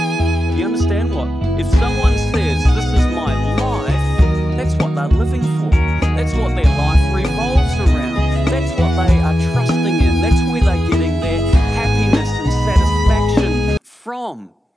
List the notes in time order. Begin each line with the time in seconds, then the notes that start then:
Already playing: E3 B3 E4 G#4 G#5
0.19 E2 E4
0.52 B3
0.80 E2 E4 G#4
1.11 C#2 B3
1.41 F#1 E4
1.72 G#1 G#2 B3 G#4, kick, crash
1.77 G#5
1.88 shaker
2.04 G#1 D#4, kick
2.19 shaker
2.34 D#2 B3 G#5, cross-stick, shaker
2.50 shaker
2.65 B1 D#4 G#4 F#5, kick, shaker
2.81 shaker
2.96 B3 D#5, kick, shaker
3.12 shaker
3.26 G#1 G#4 D#5
3.43 shaker
3.58 D#4 C#5, cross-stick, shaker
3.73 shaker
3.88 C#2 G#4 D#5
4.04 shaker
4.18 D#2 D#3 F#3 A#4, kick, shaker
4.35 shaker
4.50 D#4 F#4
4.64 D#2, shaker
4.79 D#3 A#3 D#4, cross-stick, shaker
4.97 shaker
5.11 D#2 F#4, kick
5.27 shaker
5.41 D#3 A#3 D#4, shaker
5.58 shaker
5.72 D#2 C#4 F#4 A#4, kick, shaker
5.88 shaker
6.01 D#2 D#4 F#4 G#4, cross-stick, shaker
6.17 A#3 F#4, shaker
6.32 B1 F#4 A#4, shaker
6.49 shaker
6.64 C#2 C#3 E3 G#4 G#5, kick, shaker
6.79 shaker
6.94 C#2 C#4 E4, kick
7.09 shaker
7.25 G#1 B3 G#5, cross-stick, shaker
7.41 shaker
7.55 E1 E4 G#4 F#5, kick
7.71 G#5, shaker
7.86 B3 D#5, kick, shaker
8.01 shaker
8.16 C#2 G#4
8.32 E5, shaker
8.47 C#4 E4, cross-stick, shaker
8.63 shaker
8.78 E2 E3 F#5
8.93 shaker
9.08 E2 E3 G#4, kick, shaker
9.12 G#5
9.24 shaker
9.39 E4, shaker
9.54 B2, shaker
9.69 E3 B3, cross-stick, shaker
9.86 shaker
10.00 E2 E4 G#4, kick
10.16 shaker
10.31 E3 B3, kick, shaker
10.47 shaker
10.61 E2 G#4, kick
10.77 shaker
10.92 E2 E4 E5, cross-stick, shaker
11.08 shaker
11.23 F#1 G#4, cross-stick
11.38 shaker
11.53 G#1 G#2 B3 G#4 G#5, kick, crash
11.68 shaker
11.83 G#1 B3 D#4, shaker
11.98 shaker
12.13 B3 G#4 A#5, snare, shaker
12.29 shaker
12.44 B1 D#4 B5, shaker
12.60 shaker
12.76 D#2 G#3 G#4, kick, shaker
12.91 shaker
13.06 G#1 D#4 G#4, kick
13.22 shaker
13.37 B1 B3 G#4 G#5, snare, shaker
13.52 shaker
13.68 C#2 D#4 G#4, snare, shaker